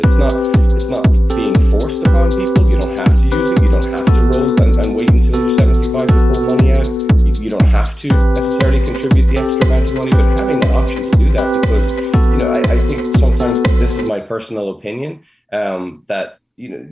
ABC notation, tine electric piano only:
X:1
M:4/4
L:1/8
Q:"Swing 16ths" 1/4=119
K:Ador
V:1 name="Tine electric piano"
[CGB]4- [CGB] [CGA]3 | [CGB]4- [CGB] [CGB]3 | [B,FA]4- [B,FA] [B,FA]3 | [B,FA]4- [B,FA] z3 |
[CGB]4- [CGB] [CGA]3 | [CGB]4- [CGB] [CGB]3 | [B,FA]4- [B,FA] [B,FA]3 |]